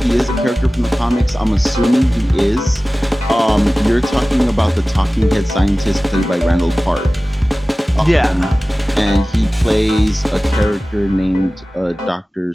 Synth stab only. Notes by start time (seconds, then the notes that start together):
0.28 A3 C4 G4 B4
1.10 A3 C4 G4 B4
1.75 A3 C4 G4 B4
2.57 A3 C4 G4 B4
3.21 A3 C4 G4 B4
4.03 A3 C4 G4 B4
5.49 A3 C4 G4 B4
6.14 A3 C4 G4 B4
6.96 A3 C4 G4 B4
8.42 A3 C4 G4 B4
9.06 A3 C4 G4 B4
9.89 A3 C4 G4 B4
10.53 A3 C4 G4 B4
11.35 A3 C4 G4 B4
11.99 A3 C4 G4 B4